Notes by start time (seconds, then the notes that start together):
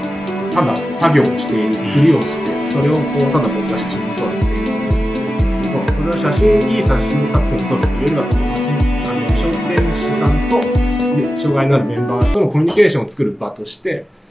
Already playing: D3 G3 B3 E4
0.02 G3 D4, closed hi-hat
0.27 F#4, closed hi-hat
0.40 G4
0.51 E1 A3 B3 E4, closed hi-hat
0.76 B3, closed hi-hat
0.89 B3
1.00 B3 D4, closed hi-hat
1.24 G1 B3, closed hi-hat
1.37 D4
1.49 A3 E4, closed hi-hat
1.73 G3 E4, closed hi-hat
1.86 D4
1.97 A3 D4, closed hi-hat
2.21 E1 F#4, closed hi-hat
2.34 G4
2.46 B3 E4, closed hi-hat
2.70 B3, closed hi-hat
2.83 B3, closed hi-hat
2.95 B3 D4, closed hi-hat
3.19 G1 B3, closed hi-hat
3.32 D4
3.44 G3 E4, closed hi-hat
3.68 F#3 E4, closed hi-hat
3.80 D4
3.92 G3 D4, closed hi-hat
4.17 F#4, closed hi-hat
4.30 G4
4.41 C3 A3 E4, kick, closed hi-hat
4.66 C4, closed hi-hat
4.79 C4
4.90 A3 E4, kick, closed hi-hat
5.15 C2 C4, closed hi-hat
5.27 D4
5.39 G3 E4, kick, closed hi-hat
5.63 F#3 E4, closed hi-hat
5.76 D4
5.81 A3
5.88 G3 D4, kick, cross-stick, closed hi-hat
6.13 E4, closed hi-hat
6.25 F#4
6.37 A3 B3 E4, kick, closed hi-hat
6.61 C4, closed hi-hat
6.74 C4
6.86 A3 E4, kick, closed hi-hat
7.09 C2 C4, closed hi-hat
7.22 D4
7.34 G3 E4, kick, closed hi-hat
7.59 F#3 E4, closed hi-hat
7.71 D4
7.83 G3 D4, kick, cross-stick, closed hi-hat
8.07 E4, closed hi-hat
8.19 F#4
8.31 D3 A3 B3 D4 F#4, kick, closed hi-hat
8.56 B3, closed hi-hat
8.68 B3
8.80 B3 D4, kick, closed hi-hat
9.04 D2 B3, closed hi-hat
9.16 D4
9.28 A3 E4, kick, closed hi-hat
9.52 G3 E4, closed hi-hat
9.65 D4
9.77 A3 D4, kick, cross-stick, closed hi-hat
10.01 F#4, closed hi-hat
10.14 G4
10.26 B3 D4, kick, closed hi-hat
10.50 B3, closed hi-hat
10.63 B3, closed hi-hat
10.75 B3 D4, kick, closed hi-hat
10.99 B3, closed hi-hat
11.12 D4
11.24 E4
11.48 E4
11.60 D4
11.72 D4
11.97 F#4
12.09 G4
12.21 E1 D4 E4 G4 E5 B5, kick, closed hi-hat